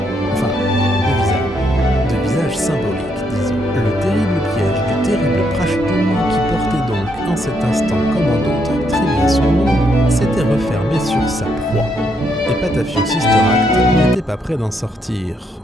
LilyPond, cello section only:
\new Staff \with { instrumentName = "Cello section" } { \time 2/4 \key g \major \tempo 4 = 119 a'4 g'8 fis'8 | g'4 a'4 | b'4. r8 | r4 g'4 |
b'8 a'8 g'8 a'8 | \key d \major b'2 | a'4. r8 | d,2~ |
d,2 | cis,4 b,4 | a,4 e8 d8 | d4 a,4 |
d4 d4 | \key a \dorian a,4 b,4 | }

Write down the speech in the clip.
Enfin, de visage. De visage symbolique, disons. Le terrible piège du terrible Prashtun, qui portait donc en cet instant comme en d'autres très bien son nom, s'était refermé sur sa proie. Et Patafion Sister Act n'était pas prêt d'en sortir,